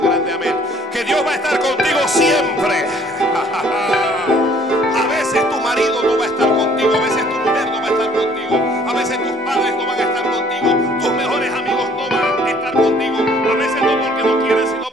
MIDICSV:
0, 0, Header, 1, 5, 480
1, 0, Start_track
1, 0, Key_signature, 1, "minor"
1, 0, Tempo, 530035
1, 34, Time_signature, 4, 2, 24, 8
1, 13435, End_track
2, 0, Start_track
2, 0, Title_t, "Pedal steel guitar"
2, 0, Program_c, 0, 26
2, 1628, Note_on_c, 0, 79, 89
2, 1717, Note_off_c, 0, 79, 0
2, 1722, Note_on_c, 0, 76, 90
2, 1855, Note_on_c, 0, 71, 90
2, 1858, Note_off_c, 0, 76, 0
2, 2544, Note_off_c, 0, 71, 0
2, 3562, Note_on_c, 0, 79, 84
2, 3646, Note_off_c, 0, 79, 0
2, 3654, Note_on_c, 0, 76, 83
2, 3785, Note_off_c, 0, 76, 0
2, 3789, Note_on_c, 0, 71, 87
2, 4376, Note_on_c, 0, 69, 74
2, 4472, Note_off_c, 0, 71, 0
2, 4506, Note_off_c, 0, 69, 0
2, 4509, Note_on_c, 0, 71, 75
2, 4599, Note_off_c, 0, 71, 0
2, 4604, Note_on_c, 0, 72, 98
2, 4831, Note_off_c, 0, 72, 0
2, 4854, Note_on_c, 0, 74, 78
2, 4985, Note_off_c, 0, 74, 0
2, 4989, Note_on_c, 0, 76, 69
2, 5671, Note_off_c, 0, 76, 0
2, 6288, Note_on_c, 0, 69, 81
2, 6422, Note_off_c, 0, 69, 0
2, 6439, Note_on_c, 0, 71, 84
2, 6524, Note_off_c, 0, 71, 0
2, 6538, Note_on_c, 0, 72, 84
2, 6758, Note_off_c, 0, 72, 0
2, 6763, Note_on_c, 0, 74, 75
2, 6899, Note_off_c, 0, 74, 0
2, 6909, Note_on_c, 0, 76, 62
2, 7591, Note_off_c, 0, 76, 0
2, 10966, Note_on_c, 0, 71, 79
2, 11064, Note_off_c, 0, 71, 0
2, 11073, Note_on_c, 0, 74, 85
2, 11207, Note_on_c, 0, 76, 77
2, 11211, Note_off_c, 0, 74, 0
2, 11532, Note_off_c, 0, 76, 0
2, 12021, Note_on_c, 0, 69, 81
2, 12164, Note_off_c, 0, 69, 0
2, 12169, Note_on_c, 0, 71, 72
2, 12264, Note_off_c, 0, 71, 0
2, 12268, Note_on_c, 0, 72, 89
2, 12499, Note_off_c, 0, 72, 0
2, 12526, Note_on_c, 0, 74, 77
2, 12657, Note_off_c, 0, 74, 0
2, 12658, Note_on_c, 0, 76, 70
2, 13341, Note_off_c, 0, 76, 0
2, 13435, End_track
3, 0, Start_track
3, 0, Title_t, "Felt piano"
3, 0, Program_c, 1, 0
3, 10, Note_on_c, 1, 64, 73
3, 20, Note_on_c, 1, 66, 73
3, 31, Note_on_c, 1, 67, 68
3, 41, Note_on_c, 1, 71, 70
3, 50, Note_on_c, 1, 78, 85
3, 204, Control_c, 1, 64, 127
3, 1911, Note_off_c, 1, 64, 0
3, 1916, Note_off_c, 1, 66, 0
3, 1922, Note_off_c, 1, 67, 0
3, 1927, Note_off_c, 1, 71, 0
3, 1931, Note_off_c, 1, 78, 0
3, 1948, Note_on_c, 1, 64, 75
3, 1960, Note_on_c, 1, 66, 69
3, 1970, Note_on_c, 1, 67, 63
3, 1976, Note_on_c, 1, 71, 66
3, 1983, Note_on_c, 1, 78, 80
3, 3840, Note_off_c, 1, 64, 0
3, 3846, Note_off_c, 1, 66, 0
3, 3851, Note_off_c, 1, 67, 0
3, 3854, Note_off_c, 1, 71, 0
3, 3857, Note_off_c, 1, 78, 0
3, 3869, Note_on_c, 1, 60, 83
3, 3877, Note_on_c, 1, 64, 72
3, 3879, Note_on_c, 1, 67, 68
3, 3894, Control_c, 1, 64, 0
3, 3894, Note_on_c, 1, 69, 68
3, 3897, Note_on_c, 1, 76, 80
3, 4066, Control_c, 1, 64, 127
3, 5760, Note_off_c, 1, 60, 0
3, 5764, Note_off_c, 1, 64, 0
3, 5765, Note_off_c, 1, 67, 0
3, 5772, Note_off_c, 1, 69, 0
3, 5773, Note_off_c, 1, 76, 0
3, 5785, Note_on_c, 1, 60, 76
3, 5791, Note_on_c, 1, 64, 70
3, 5801, Note_on_c, 1, 67, 72
3, 5813, Note_on_c, 1, 69, 73
3, 5823, Note_on_c, 1, 75, 77
3, 5879, Note_on_c, 1, 76, 84
3, 5882, Note_off_c, 1, 75, 0
3, 7676, Note_off_c, 1, 60, 0
3, 7679, Note_off_c, 1, 64, 0
3, 7684, Note_off_c, 1, 67, 0
3, 7690, Note_off_c, 1, 69, 0
3, 7691, Note_on_c, 1, 59, 81
3, 7698, Note_on_c, 1, 64, 66
3, 7707, Note_on_c, 1, 66, 66
3, 7712, Note_off_c, 1, 76, 0
3, 7717, Note_on_c, 1, 67, 66
3, 7725, Note_on_c, 1, 76, 78
3, 7734, Control_c, 1, 64, 0
3, 7864, Control_c, 1, 64, 127
3, 9588, Note_off_c, 1, 59, 0
3, 9591, Note_off_c, 1, 64, 0
3, 9596, Note_off_c, 1, 66, 0
3, 9601, Note_off_c, 1, 67, 0
3, 9605, Note_off_c, 1, 76, 0
3, 9611, Note_on_c, 1, 59, 84
3, 9625, Note_on_c, 1, 64, 73
3, 9631, Note_on_c, 1, 66, 69
3, 9640, Note_on_c, 1, 67, 80
3, 9646, Note_on_c, 1, 78, 84
3, 11506, Note_off_c, 1, 59, 0
3, 11512, Note_off_c, 1, 64, 0
3, 11516, Note_off_c, 1, 66, 0
3, 11520, Note_off_c, 1, 67, 0
3, 11523, Note_off_c, 1, 78, 0
3, 11533, Note_on_c, 1, 60, 77
3, 11544, Note_on_c, 1, 64, 78
3, 11549, Note_on_c, 1, 67, 75
3, 11564, Note_on_c, 1, 69, 75
3, 11567, Note_on_c, 1, 76, 84
3, 11568, Control_c, 1, 64, 0
3, 11704, Control_c, 1, 64, 127
3, 13425, Note_off_c, 1, 60, 0
3, 13430, Note_off_c, 1, 64, 0
3, 13433, Note_off_c, 1, 67, 0
3, 13435, Note_off_c, 1, 69, 0
3, 13435, Note_off_c, 1, 76, 0
3, 13435, End_track
4, 0, Start_track
4, 0, Title_t, "Ukulele"
4, 0, Program_c, 2, 24
4, 20, Note_on_c, 2, 67, 60
4, 36, Note_on_c, 2, 64, 64
4, 39, Note_on_c, 2, 66, 70
4, 48, Note_on_c, 2, 71, 68
4, 392, Note_off_c, 2, 71, 0
4, 399, Note_off_c, 2, 66, 0
4, 403, Note_on_c, 2, 71, 83
4, 406, Note_off_c, 2, 64, 0
4, 410, Note_on_c, 2, 66, 84
4, 413, Note_off_c, 2, 67, 0
4, 417, Note_on_c, 2, 64, 80
4, 422, Note_on_c, 2, 67, 72
4, 629, Note_off_c, 2, 71, 0
4, 636, Note_off_c, 2, 67, 0
4, 640, Note_on_c, 2, 71, 60
4, 646, Note_off_c, 2, 66, 0
4, 653, Note_off_c, 2, 64, 0
4, 657, Note_on_c, 2, 66, 60
4, 666, Note_on_c, 2, 64, 51
4, 981, Note_off_c, 2, 71, 0
4, 984, Note_on_c, 2, 67, 65
4, 988, Note_off_c, 2, 64, 0
4, 996, Note_off_c, 2, 66, 0
4, 999, Note_on_c, 2, 64, 66
4, 1005, Note_on_c, 2, 66, 77
4, 1014, Note_on_c, 2, 71, 70
4, 1358, Note_off_c, 2, 71, 0
4, 1367, Note_off_c, 2, 66, 0
4, 1369, Note_on_c, 2, 71, 75
4, 1371, Note_off_c, 2, 64, 0
4, 1376, Note_off_c, 2, 67, 0
4, 1378, Note_on_c, 2, 66, 83
4, 1382, Note_on_c, 2, 64, 69
4, 1388, Note_on_c, 2, 67, 74
4, 1605, Note_off_c, 2, 71, 0
4, 1608, Note_off_c, 2, 66, 0
4, 1615, Note_off_c, 2, 64, 0
4, 1616, Note_on_c, 2, 71, 81
4, 1618, Note_on_c, 2, 66, 83
4, 1621, Note_off_c, 2, 67, 0
4, 1626, Note_on_c, 2, 64, 63
4, 1632, Note_on_c, 2, 67, 65
4, 1930, Note_off_c, 2, 67, 0
4, 1937, Note_off_c, 2, 64, 0
4, 1941, Note_on_c, 2, 67, 65
4, 1948, Note_on_c, 2, 64, 69
4, 1949, Note_off_c, 2, 66, 0
4, 1952, Note_off_c, 2, 71, 0
4, 1960, Note_on_c, 2, 66, 70
4, 1963, Note_on_c, 2, 71, 72
4, 2317, Note_off_c, 2, 71, 0
4, 2324, Note_off_c, 2, 66, 0
4, 2328, Note_off_c, 2, 64, 0
4, 2328, Note_on_c, 2, 71, 85
4, 2335, Note_off_c, 2, 67, 0
4, 2335, Note_on_c, 2, 66, 85
4, 2339, Note_on_c, 2, 64, 79
4, 2349, Note_on_c, 2, 67, 85
4, 2550, Note_off_c, 2, 71, 0
4, 2561, Note_on_c, 2, 71, 62
4, 2565, Note_off_c, 2, 66, 0
4, 2576, Note_on_c, 2, 66, 50
4, 2578, Note_off_c, 2, 64, 0
4, 2587, Note_off_c, 2, 67, 0
4, 2588, Note_on_c, 2, 64, 49
4, 2898, Note_on_c, 2, 67, 75
4, 2904, Note_off_c, 2, 64, 0
4, 2909, Note_off_c, 2, 66, 0
4, 2909, Note_off_c, 2, 71, 0
4, 2914, Note_on_c, 2, 64, 75
4, 2920, Note_on_c, 2, 66, 76
4, 2924, Note_on_c, 2, 71, 76
4, 3282, Note_off_c, 2, 71, 0
4, 3289, Note_off_c, 2, 66, 0
4, 3293, Note_off_c, 2, 64, 0
4, 3293, Note_on_c, 2, 71, 89
4, 3294, Note_off_c, 2, 67, 0
4, 3300, Note_on_c, 2, 66, 82
4, 3304, Note_on_c, 2, 64, 81
4, 3310, Note_on_c, 2, 67, 68
4, 3509, Note_off_c, 2, 71, 0
4, 3518, Note_off_c, 2, 66, 0
4, 3520, Note_off_c, 2, 64, 0
4, 3520, Note_on_c, 2, 71, 86
4, 3529, Note_on_c, 2, 66, 84
4, 3530, Note_off_c, 2, 67, 0
4, 3531, Note_on_c, 2, 64, 73
4, 3541, Note_on_c, 2, 67, 64
4, 3859, Note_off_c, 2, 71, 0
4, 3861, Note_off_c, 2, 64, 0
4, 3863, Note_on_c, 2, 69, 72
4, 3868, Note_off_c, 2, 66, 0
4, 3872, Note_on_c, 2, 64, 69
4, 3873, Note_off_c, 2, 67, 0
4, 3884, Note_on_c, 2, 67, 63
4, 4247, Note_off_c, 2, 67, 0
4, 4247, Note_off_c, 2, 69, 0
4, 4251, Note_on_c, 2, 72, 91
4, 4253, Note_off_c, 2, 64, 0
4, 4257, Note_on_c, 2, 67, 94
4, 4264, Note_on_c, 2, 64, 86
4, 4271, Note_on_c, 2, 69, 74
4, 4482, Note_off_c, 2, 72, 0
4, 4493, Note_on_c, 2, 72, 70
4, 4500, Note_off_c, 2, 67, 0
4, 4505, Note_off_c, 2, 64, 0
4, 4507, Note_off_c, 2, 69, 0
4, 4510, Note_on_c, 2, 67, 59
4, 4521, Note_on_c, 2, 64, 58
4, 4831, Note_off_c, 2, 64, 0
4, 4831, Note_off_c, 2, 67, 0
4, 4835, Note_on_c, 2, 69, 66
4, 4836, Note_off_c, 2, 72, 0
4, 4842, Note_on_c, 2, 64, 74
4, 4850, Note_on_c, 2, 67, 79
4, 4860, Note_on_c, 2, 72, 69
4, 5208, Note_off_c, 2, 72, 0
4, 5215, Note_off_c, 2, 67, 0
4, 5219, Note_off_c, 2, 64, 0
4, 5219, Note_on_c, 2, 72, 89
4, 5222, Note_off_c, 2, 69, 0
4, 5226, Note_on_c, 2, 67, 80
4, 5229, Note_on_c, 2, 64, 80
4, 5239, Note_on_c, 2, 69, 68
4, 5442, Note_off_c, 2, 72, 0
4, 5449, Note_off_c, 2, 67, 0
4, 5453, Note_on_c, 2, 72, 82
4, 5455, Note_off_c, 2, 64, 0
4, 5458, Note_off_c, 2, 69, 0
4, 5460, Note_on_c, 2, 67, 87
4, 5466, Note_on_c, 2, 64, 83
4, 5469, Note_on_c, 2, 69, 70
4, 5780, Note_off_c, 2, 69, 0
4, 5786, Note_off_c, 2, 64, 0
4, 5787, Note_off_c, 2, 72, 0
4, 5791, Note_on_c, 2, 69, 69
4, 5796, Note_off_c, 2, 67, 0
4, 5797, Note_on_c, 2, 64, 73
4, 5807, Note_on_c, 2, 67, 70
4, 5815, Note_off_c, 2, 69, 0
4, 5819, Note_on_c, 2, 72, 80
4, 6163, Note_off_c, 2, 72, 0
4, 6171, Note_off_c, 2, 67, 0
4, 6173, Note_on_c, 2, 72, 88
4, 6175, Note_off_c, 2, 64, 0
4, 6181, Note_on_c, 2, 67, 80
4, 6185, Note_on_c, 2, 64, 76
4, 6191, Note_on_c, 2, 69, 83
4, 6396, Note_off_c, 2, 72, 0
4, 6407, Note_on_c, 2, 72, 65
4, 6411, Note_off_c, 2, 67, 0
4, 6418, Note_off_c, 2, 69, 0
4, 6422, Note_on_c, 2, 67, 50
4, 6426, Note_off_c, 2, 64, 0
4, 6436, Note_on_c, 2, 64, 45
4, 6738, Note_off_c, 2, 64, 0
4, 6738, Note_off_c, 2, 67, 0
4, 6742, Note_on_c, 2, 69, 69
4, 6749, Note_on_c, 2, 64, 72
4, 6752, Note_off_c, 2, 72, 0
4, 6760, Note_on_c, 2, 67, 76
4, 6768, Note_on_c, 2, 72, 80
4, 7122, Note_off_c, 2, 72, 0
4, 7129, Note_off_c, 2, 67, 0
4, 7133, Note_on_c, 2, 72, 84
4, 7135, Note_off_c, 2, 69, 0
4, 7136, Note_off_c, 2, 64, 0
4, 7140, Note_on_c, 2, 67, 77
4, 7147, Note_on_c, 2, 64, 76
4, 7152, Note_on_c, 2, 69, 73
4, 7361, Note_off_c, 2, 72, 0
4, 7367, Note_off_c, 2, 67, 0
4, 7372, Note_on_c, 2, 72, 76
4, 7373, Note_off_c, 2, 64, 0
4, 7377, Note_off_c, 2, 69, 0
4, 7378, Note_on_c, 2, 67, 75
4, 7383, Note_on_c, 2, 64, 64
4, 7388, Note_on_c, 2, 69, 61
4, 7697, Note_off_c, 2, 67, 0
4, 7707, Note_off_c, 2, 64, 0
4, 7708, Note_on_c, 2, 67, 64
4, 7714, Note_off_c, 2, 72, 0
4, 7718, Note_on_c, 2, 64, 64
4, 7719, Note_off_c, 2, 69, 0
4, 7723, Note_on_c, 2, 66, 68
4, 7734, Note_on_c, 2, 71, 65
4, 8075, Note_off_c, 2, 71, 0
4, 8081, Note_off_c, 2, 66, 0
4, 8085, Note_on_c, 2, 71, 83
4, 8086, Note_off_c, 2, 64, 0
4, 8092, Note_on_c, 2, 66, 83
4, 8096, Note_off_c, 2, 67, 0
4, 8096, Note_on_c, 2, 64, 74
4, 8107, Note_on_c, 2, 67, 72
4, 8315, Note_off_c, 2, 71, 0
4, 8322, Note_off_c, 2, 67, 0
4, 8326, Note_on_c, 2, 71, 66
4, 8330, Note_off_c, 2, 66, 0
4, 8336, Note_off_c, 2, 64, 0
4, 8341, Note_on_c, 2, 66, 62
4, 8347, Note_on_c, 2, 64, 51
4, 8646, Note_off_c, 2, 71, 0
4, 8650, Note_on_c, 2, 67, 72
4, 8651, Note_off_c, 2, 64, 0
4, 8656, Note_off_c, 2, 66, 0
4, 8662, Note_on_c, 2, 64, 70
4, 8667, Note_on_c, 2, 66, 81
4, 8676, Note_on_c, 2, 71, 78
4, 9028, Note_off_c, 2, 71, 0
4, 9035, Note_off_c, 2, 66, 0
4, 9036, Note_off_c, 2, 64, 0
4, 9039, Note_on_c, 2, 71, 89
4, 9045, Note_off_c, 2, 67, 0
4, 9046, Note_on_c, 2, 66, 81
4, 9047, Note_on_c, 2, 64, 70
4, 9056, Note_on_c, 2, 67, 69
4, 9267, Note_off_c, 2, 71, 0
4, 9270, Note_off_c, 2, 66, 0
4, 9277, Note_off_c, 2, 64, 0
4, 9278, Note_on_c, 2, 71, 92
4, 9281, Note_on_c, 2, 66, 80
4, 9285, Note_off_c, 2, 67, 0
4, 9288, Note_on_c, 2, 64, 69
4, 9295, Note_on_c, 2, 67, 64
4, 9605, Note_off_c, 2, 67, 0
4, 9616, Note_on_c, 2, 67, 60
4, 9621, Note_off_c, 2, 64, 0
4, 9626, Note_off_c, 2, 71, 0
4, 9628, Note_off_c, 2, 66, 0
4, 9632, Note_on_c, 2, 64, 69
4, 9639, Note_on_c, 2, 66, 66
4, 9649, Note_on_c, 2, 71, 74
4, 9985, Note_off_c, 2, 71, 0
4, 9992, Note_off_c, 2, 66, 0
4, 9996, Note_on_c, 2, 71, 86
4, 9998, Note_off_c, 2, 64, 0
4, 10003, Note_on_c, 2, 66, 85
4, 10009, Note_on_c, 2, 64, 75
4, 10011, Note_off_c, 2, 67, 0
4, 10020, Note_on_c, 2, 67, 76
4, 10236, Note_off_c, 2, 71, 0
4, 10247, Note_on_c, 2, 71, 70
4, 10250, Note_off_c, 2, 66, 0
4, 10255, Note_off_c, 2, 64, 0
4, 10261, Note_off_c, 2, 67, 0
4, 10261, Note_on_c, 2, 66, 63
4, 10275, Note_on_c, 2, 64, 55
4, 10574, Note_on_c, 2, 67, 66
4, 10579, Note_off_c, 2, 64, 0
4, 10586, Note_off_c, 2, 66, 0
4, 10590, Note_off_c, 2, 71, 0
4, 10590, Note_on_c, 2, 64, 78
4, 10597, Note_on_c, 2, 66, 81
4, 10605, Note_on_c, 2, 71, 89
4, 10955, Note_off_c, 2, 71, 0
4, 10960, Note_off_c, 2, 66, 0
4, 10964, Note_off_c, 2, 64, 0
4, 10966, Note_on_c, 2, 71, 76
4, 10969, Note_off_c, 2, 67, 0
4, 10971, Note_on_c, 2, 66, 74
4, 10975, Note_on_c, 2, 64, 76
4, 10982, Note_on_c, 2, 67, 73
4, 11197, Note_off_c, 2, 71, 0
4, 11205, Note_off_c, 2, 66, 0
4, 11208, Note_on_c, 2, 71, 89
4, 11211, Note_off_c, 2, 64, 0
4, 11215, Note_off_c, 2, 67, 0
4, 11216, Note_on_c, 2, 66, 79
4, 11222, Note_on_c, 2, 64, 72
4, 11225, Note_on_c, 2, 67, 62
4, 11538, Note_off_c, 2, 67, 0
4, 11548, Note_on_c, 2, 67, 64
4, 11549, Note_off_c, 2, 71, 0
4, 11553, Note_off_c, 2, 66, 0
4, 11557, Note_off_c, 2, 64, 0
4, 11561, Note_on_c, 2, 60, 70
4, 11567, Note_on_c, 2, 64, 70
4, 11576, Note_on_c, 2, 69, 67
4, 11920, Note_off_c, 2, 69, 0
4, 11926, Note_off_c, 2, 64, 0
4, 11930, Note_on_c, 2, 69, 86
4, 11933, Note_off_c, 2, 60, 0
4, 11935, Note_off_c, 2, 67, 0
4, 11937, Note_on_c, 2, 64, 82
4, 11944, Note_on_c, 2, 60, 73
4, 11947, Note_on_c, 2, 67, 80
4, 12169, Note_off_c, 2, 69, 0
4, 12177, Note_off_c, 2, 64, 0
4, 12180, Note_on_c, 2, 69, 60
4, 12181, Note_off_c, 2, 60, 0
4, 12182, Note_off_c, 2, 67, 0
4, 12189, Note_on_c, 2, 64, 64
4, 12204, Note_on_c, 2, 60, 55
4, 12505, Note_off_c, 2, 60, 0
4, 12505, Note_on_c, 2, 67, 77
4, 12514, Note_off_c, 2, 64, 0
4, 12515, Note_off_c, 2, 69, 0
4, 12516, Note_on_c, 2, 60, 68
4, 12525, Note_on_c, 2, 64, 79
4, 12538, Note_on_c, 2, 69, 76
4, 12880, Note_off_c, 2, 69, 0
4, 12891, Note_off_c, 2, 60, 0
4, 12891, Note_off_c, 2, 64, 0
4, 12891, Note_on_c, 2, 69, 83
4, 12893, Note_off_c, 2, 67, 0
4, 12902, Note_on_c, 2, 60, 79
4, 12902, Note_on_c, 2, 64, 79
4, 12908, Note_on_c, 2, 67, 68
4, 13112, Note_off_c, 2, 69, 0
4, 13123, Note_on_c, 2, 69, 82
4, 13125, Note_off_c, 2, 64, 0
4, 13129, Note_off_c, 2, 60, 0
4, 13136, Note_on_c, 2, 64, 81
4, 13138, Note_off_c, 2, 67, 0
4, 13140, Note_on_c, 2, 60, 74
4, 13149, Note_on_c, 2, 67, 65
4, 13435, Note_off_c, 2, 60, 0
4, 13435, Note_off_c, 2, 64, 0
4, 13435, Note_off_c, 2, 67, 0
4, 13435, Note_off_c, 2, 69, 0
4, 13435, End_track
5, 0, Start_track
5, 0, Title_t, "Woodwind section"
5, 0, Program_c, 3, 71
5, 20, Note_on_c, 3, 64, 61
5, 23, Note_on_c, 3, 71, 86
5, 24, Note_on_c, 3, 55, 82
5, 24, Note_on_c, 3, 78, 68
5, 3840, Note_off_c, 3, 55, 0
5, 3840, Note_off_c, 3, 71, 0
5, 3840, Note_off_c, 3, 78, 0
5, 3878, Note_on_c, 3, 60, 96
5, 3879, Note_on_c, 3, 67, 68
5, 3883, Note_on_c, 3, 57, 74
5, 5638, Note_off_c, 3, 67, 0
5, 5792, Note_on_c, 3, 78, 76
5, 7683, Note_off_c, 3, 60, 0
5, 7685, Note_off_c, 3, 57, 0
5, 7707, Note_on_c, 3, 55, 73
5, 7709, Note_on_c, 3, 71, 89
5, 11404, Note_off_c, 3, 55, 0
5, 11404, Note_off_c, 3, 64, 0
5, 11404, Note_off_c, 3, 71, 0
5, 11404, Note_off_c, 3, 78, 0
5, 11558, Note_on_c, 3, 67, 75
5, 11559, Note_on_c, 3, 57, 74
5, 11562, Note_on_c, 3, 72, 97
5, 11566, Note_on_c, 3, 64, 70
5, 13435, Note_off_c, 3, 57, 0
5, 13435, Note_off_c, 3, 64, 0
5, 13435, Note_off_c, 3, 67, 0
5, 13435, Note_off_c, 3, 72, 0
5, 13435, End_track
0, 0, End_of_file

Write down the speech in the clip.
grande amén. Que Dios va a estar contigo siempre. A veces tu marido no va a estar contigo, a veces tu mujer no va a estar contigo, a veces tus padres no van a estar contigo, tus mejores amigos no van a estar contigo, a veces no porque no quieran, sino